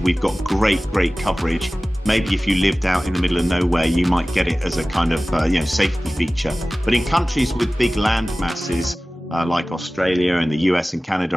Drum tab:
CC |----------------|----------------|----------------|----------------|
HH |xxoxxxoxxxoxxxox|xxoxxxoxxxoxxxox|xxoxxxoxxxoxxxox|xxoxxxoxxxoxxxox|
CP |----x-------x---|----x-------x---|----x-------x---|----x-------x---|
BD |o---o---o---o---|o---o---o---o---|o---o---o---o---|o---o---o---o---|

CC |----------------|x---------------|
HH |xxoxxxoxxxoxxxox|----------------|
CP |----x-------x---|----------------|
BD |o---o---o-------|----------------|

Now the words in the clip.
We've got great, great coverage. Maybe if you lived out in the middle of nowhere, you might get it as a kind of uh, you know safety feature. But in countries with big land masses uh, like Australia and the US and Canada,